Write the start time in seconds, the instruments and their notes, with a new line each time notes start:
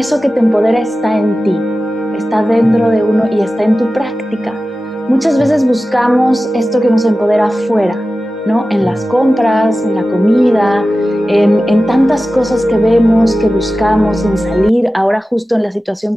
Already playing: ambient pad G#3 D#4 A#4 C5 G5
9.67 analog synth bass G#1, synth drone F3 D#4, soft synth lead G#4
10.41 vibraphone C4
11.07 ambient pad F4
11.35 soft synth lead C5
11.91 soft synth lead A#4
13.05 soft synth lead G#4
14.19 soft synth lead C5
14.52 vibraphone A#4